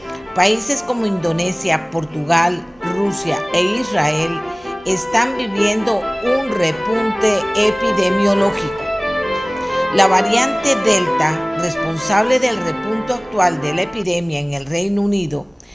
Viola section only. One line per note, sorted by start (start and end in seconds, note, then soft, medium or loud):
0.00 0.70 G3 medium
0.73 1.42 A3 soft
1.42 2.12 C4 soft
2.12 2.60 B3 medium
2.82 2.90 E4 medium
3.04 3.12 E4 medium
3.28 3.36 E4 medium
3.51 3.59 F4 medium
3.74 3.82 F4 medium
3.97 4.05 F4 medium
4.20 4.28 F4 medium
4.42 4.50 F4 medium
4.66 4.74 F4 medium
4.88 4.96 F4 medium
5.11 5.19 F4 medium
5.34 5.42 F4 medium
5.57 5.65 E4 medium
5.80 5.88 E4 medium
6.02 6.10 E4 medium
6.25 6.33 G#4 medium
6.48 6.56 G#4 medium
6.71 6.79 G#4 medium
6.94 7.02 G4 medium
7.17 7.25 G4 medium
7.40 7.48 G4 medium
7.62 7.70 G4 medium
7.86 7.94 G4 medium
8.09 8.17 G4 medium
8.32 8.96 A4 loud
9.01 9.68 A4 medium
9.69 10.36 G#4 loud
10.37 11.05 E4 medium
11.06 11.74 E4 loud
11.75 12.43 E4 medium
12.45 13.62 C4 medium
13.84 13.92 E4 soft